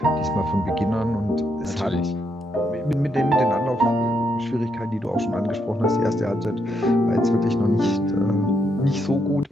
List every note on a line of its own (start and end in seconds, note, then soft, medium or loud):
0.03 1.88 D#2 medium
0.03 0.68 D#5 medium
0.03 0.66 G5 medium
0.03 0.63 A#5 medium
0.68 1.58 A#4 soft
0.68 1.58 D#5 soft
0.68 1.58 G5 medium
1.29 1.91 A#3 soft
1.29 1.91 D#4 soft
1.29 1.91 G4 soft
1.93 3.78 F2 medium
2.54 3.47 A4 soft
2.54 3.34 C5 soft
2.54 3.20 D#5 medium
3.16 3.80 A3 soft
3.16 3.80 D#4 soft
3.16 3.80 F4 soft
3.16 3.34 G5 medium
3.32 3.79 C5 medium
3.32 3.79 D#5 medium
3.32 3.82 A5 loud
3.80 5.80 A#2 medium
3.80 5.10 A#5 medium
3.85 5.13 D5 medium
3.85 5.13 F5 medium
5.15 5.81 A#3 soft
5.15 5.82 D4 soft
5.15 5.82 F4 soft
5.15 5.31 F5 medium
5.32 5.49 D#5 medium
5.48 5.81 D5 medium
5.82 6.15 A#2 soft
5.82 6.88 A4 medium
5.87 6.82 D4 medium
6.00 6.31 F3 soft
6.17 6.50 A#2 soft
6.33 6.66 F3 soft
6.52 6.84 A#2 soft
6.67 7.00 F3 soft
6.82 7.18 A#2 medium
6.82 7.14 G4 medium
6.88 7.17 A#3 medium
7.01 7.34 F3 soft
7.17 7.49 A#2 soft
7.17 7.78 F4 medium
7.23 7.81 A#3 medium
7.35 7.66 F3 soft
7.51 7.82 A#2 soft
7.67 7.83 F3 soft
7.79 8.14 G2 medium
7.79 8.41 D4 medium
7.83 8.42 G3 medium
7.99 8.29 D3 soft
8.15 8.45 G2 soft
8.31 8.61 D3 soft
8.43 8.77 G2 soft
8.43 9.35 D4 medium
8.47 9.37 G3 soft
8.63 8.93 D3 soft
8.78 9.07 G2 medium
8.95 9.25 D3 soft
9.09 9.41 G2 soft
9.26 9.43 D3 medium